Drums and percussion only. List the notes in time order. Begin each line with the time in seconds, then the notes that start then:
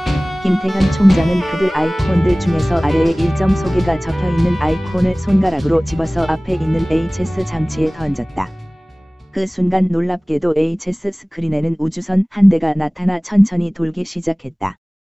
0.07 kick, snare, claves, shekere
0.80 kick, snare, claves, shekere
1.10 kick, snare, claves, shekere
1.99 kick, closed hi-hat, claves, shekere
2.14 closed hi-hat
2.29 kick, closed hi-hat, claves, shekere
2.45 snare, closed hi-hat
2.59 snare, closed hi-hat, shekere
2.75 snare
2.89 closed hi-hat, claves, shekere
3.05 snare
3.19 closed hi-hat, shekere
3.35 closed hi-hat, claves
3.49 kick, snare, closed hi-hat, shekere
3.64 snare, closed hi-hat
3.79 snare, closed hi-hat, claves, shekere
4.09 closed hi-hat, shekere
4.38 kick, closed hi-hat, claves, shekere
4.54 closed hi-hat
4.69 kick, closed hi-hat, claves, shekere
4.85 snare
4.97 closed hi-hat, shekere
5.13 snare, closed hi-hat
5.28 closed hi-hat, claves, shekere
5.44 snare, closed hi-hat
5.58 snare, closed hi-hat, shekere
5.75 claves
5.88 kick, closed hi-hat, shekere
6.04 snare
6.18 closed hi-hat, claves, shekere
6.34 closed hi-hat
6.49 closed hi-hat, shekere
6.64 closed hi-hat
6.79 kick, closed hi-hat, claves, shekere
6.94 closed hi-hat
7.09 kick, closed hi-hat, claves, shekere
7.25 snare, closed hi-hat
7.39 closed hi-hat, shekere
7.70 closed hi-hat, claves, shekere
7.85 snare
8.00 closed hi-hat, shekere
8.16 closed hi-hat, claves
8.29 kick, closed hi-hat, shekere
8.44 snare, closed hi-hat
8.59 closed hi-hat, claves, shekere
8.89 closed hi-hat, shekere
9.19 kick, closed hi-hat, claves, shekere
9.35 closed hi-hat
9.50 kick, closed hi-hat, claves, shekere
9.65 kick
9.80 closed hi-hat, shekere
9.96 snare, closed hi-hat
10.09 open hi-hat, claves, shekere
10.26 snare, closed hi-hat
10.39 closed hi-hat, shekere
10.55 claves
10.70 closed hi-hat, shekere
10.86 snare
10.98 closed hi-hat, claves, shekere
11.15 snare, closed hi-hat
11.29 closed hi-hat, shekere
11.46 closed hi-hat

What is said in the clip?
김태현 총장은 그들 아이콘들 중에서 아래에 일정 소개가 적혀 있는 아이콘을 손가락으로 집어서 앞에 있는 HS 장치에 던졌다. 그 순간 놀랍게도 HS 스크린에는 우주선 한 대가 나타나 천천히 돌기 시작했다.